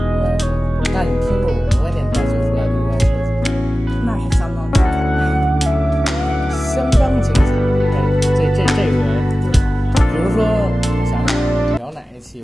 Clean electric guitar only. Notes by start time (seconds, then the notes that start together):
Already playing: E3 G#3
0.39 D#4
0.83 G#3
1.27 E4
1.48 F#4
1.69 G#3
2.13 A3
2.57 C#4
3.00 G#4
3.44 C#4
3.87 B4
4.30 C#4
4.75 D3
5.19 F#3
5.63 C#4
6.06 F#3
6.50 C#4
6.94 F#3
7.37 G3
7.80 B3
8.24 F#4
8.67 B3
9.09 F#4
9.53 B3
9.96 A#3
10.40 D4
10.83 A4
11.26 D4
11.70 A4